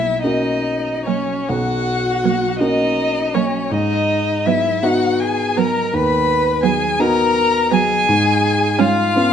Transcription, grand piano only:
Already playing: B1
0.23 A#3 C#4 F#4
1.49 B1
2.60 A#3 C#4 F#4
3.71 G#2
4.83 B3 D#4 F#4
5.93 D#2
6.99 B3 D#4 F#4
8.09 G#2
9.15 B3 C#4 F4

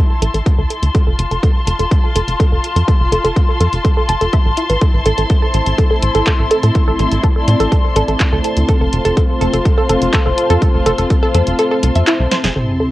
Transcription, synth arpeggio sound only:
0.22 A4
0.34 A4
0.58 A4
0.70 A4
0.95 A4
1.07 A4
1.31 A4
1.43 A4
1.67 A4
1.79 A4
2.04 A4
2.16 A4
2.40 A4
2.52 A4
2.76 A4
2.88 A4
3.12 A4
3.25 A4
3.49 A4
3.61 A4
3.85 A4
3.97 A4
4.09 A5
4.21 A4
4.33 E5
4.57 E4
4.70 B4
4.82 A4
5.06 A4
5.18 A4
5.42 A4
5.54 A4
5.78 A4
5.91 A4
6.15 A4
6.27 A4
6.51 A4
6.63 A4
6.88 A4
7.00 A4
7.24 A4
7.36 A4
7.60 A4
7.72 A4
7.96 A4
8.08 A4
8.33 A4
8.45 A4
8.69 A4
8.81 A4
9.05 A4
9.17 A4
9.41 A4
9.53 A4
9.78 A4
9.90 A4
10.14 A4
10.26 A4
10.50 A4
10.62 A4
10.86 A4
10.99 A4
11.23 A4
11.35 A4
11.59 A4
11.71 A4
11.96 E5
12.07 E4
12.32 C5
12.44 G#4
12.56 A4
12.80 A4

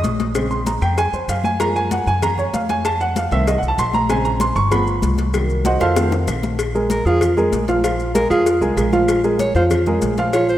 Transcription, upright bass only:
0.04 A#1
0.81 F2
1.13 F2
1.28 F#2
2.06 F#2
2.53 F2
3.31 C2
3.62 C2
3.78 A#1
4.56 G1
5.02 C2
5.80 F2
6.27 A#1
7.05 F2
7.52 A#1
8.30 F2
8.61 C2
8.77 A#1
9.54 F2
10.01 A#1

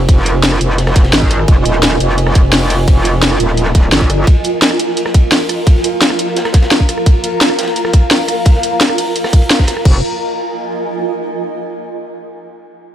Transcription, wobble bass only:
Already playing: F1
0.61 F1
1.13 G#1
1.48 F1
1.66 D#1
2.00 F1
2.53 F1
3.40 D#1
3.92 G1
9.85 F1

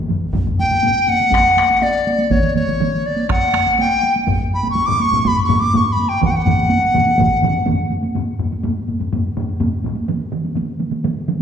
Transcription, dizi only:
0.59 G5
1.09 F#5
1.82 D5
2.31 C#5
2.56 C#5
3.06 D5
3.30 F#5
3.80 G5
4.54 B5
4.70 C#6
4.86 D6
5.02 C#6
5.28 B5
5.44 C#6
5.60 D6
5.77 C#6
5.92 B5
6.09 G5
6.25 F#5
6.31 G5
6.36 F#5

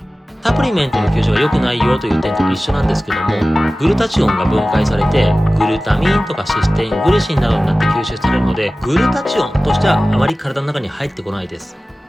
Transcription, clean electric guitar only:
0.48 F#3 B3 D#4 G#4
0.65 muted clean electric guitar stroke
0.78 muted clean electric guitar stroke
0.93 F#3 B3 D#4 G#4
1.07 muted clean electric guitar stroke
1.23 muted clean electric guitar stroke
1.36 F#3 B3 D#4 G#4
1.51 muted clean electric guitar stroke
1.65 muted clean electric guitar stroke
1.80 F#3 B3 D#4 A#4
1.95 muted clean electric guitar stroke
2.11 muted clean electric guitar stroke
2.23 F#3 B3 D#4 G#4
2.53 muted clean electric guitar stroke
2.69 muted clean electric guitar stroke
3.10 F#3 B3 D#4 G#4
3.40 muted clean electric guitar stroke
3.56 F#3 B3 D#4 A#4
3.69 muted clean electric guitar stroke
3.85 muted clean electric guitar stroke
3.99 muted clean electric guitar stroke
4.14 muted clean electric guitar stroke
4.28 F#3 B3 D#4 A#4
4.45 muted clean electric guitar stroke
4.57 F#3 B3 D#4 G#4
4.87 muted clean electric guitar stroke
5.01 F#3 B3 D#4 G#4
5.16 F#3 B3 D#4 G#4
5.33 muted clean electric guitar stroke
5.46 muted clean electric guitar stroke
5.61 F#3 B3 D#4 G#4
5.76 muted clean electric guitar stroke
5.91 muted clean electric guitar stroke
6.05 F#3 B3 D#4 G#4
6.21 muted clean electric guitar stroke
6.34 muted clean electric guitar stroke
6.50 F#3 B3 D#4 A#4
6.64 muted clean electric guitar stroke
6.79 muted clean electric guitar stroke
6.92 F#3 B3 D#4 G#4
7.21 muted clean electric guitar stroke
7.38 muted clean electric guitar stroke
7.80 F#3 B3 D#4 G#4
8.10 muted clean electric guitar stroke
8.24 F#3 B3 D#4 A#4
8.37 muted clean electric guitar stroke
8.54 muted clean electric guitar stroke
8.68 muted clean electric guitar stroke
8.84 muted clean electric guitar stroke
8.96 F#3 B3 D#4 A#4
9.12 muted clean electric guitar stroke
9.25 F#3 B3 D#4 G#4
9.55 muted clean electric guitar stroke
9.70 F#3 B3 D#4 G#4
9.84 F#3 B3 D#4 G#4
9.99 muted clean electric guitar stroke
10.13 muted clean electric guitar stroke

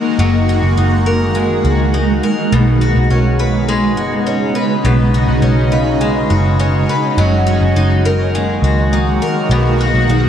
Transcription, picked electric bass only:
0.18 F#1
0.62 F#1
0.77 F#1
1.64 C#2
2.52 B1
2.95 B1
3.09 B1
3.97 F#1
4.84 B1
5.27 B1
5.42 B1
6.30 F#1
7.17 F#1
7.60 F#1
7.74 F#1
8.62 C#2
9.49 B1
9.93 B1
10.08 B1

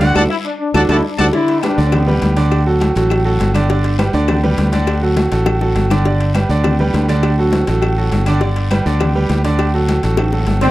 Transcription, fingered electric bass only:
Already playing: D2
0.15 D2
0.74 D2
0.89 D2
1.19 D2
1.78 D2
2.22 D2
2.96 A1
3.40 G1
4.14 D2
4.58 D2
5.32 A1
5.76 G1
6.49 D2
6.94 D2
7.68 A1
8.12 G1
8.86 D2
9.30 D2
10.04 A1
10.47 G1

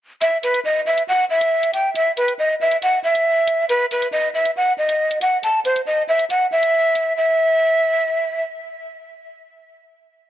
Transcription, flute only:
0.21 E5
0.43 B4
0.65 D#5
0.86 E5
1.08 F#5
1.30 E5
1.73 G5
1.95 E5
2.17 B4
2.39 D#5
2.61 E5
2.83 F#5
3.04 E5
3.69 B4
3.92 B4
4.12 D#5
4.34 E5
4.57 F#5
4.78 D#5
5.22 F#5
5.43 A5
5.65 C5
5.86 D#5
6.08 E5
6.30 F#5
6.52 E5
7.17 E5

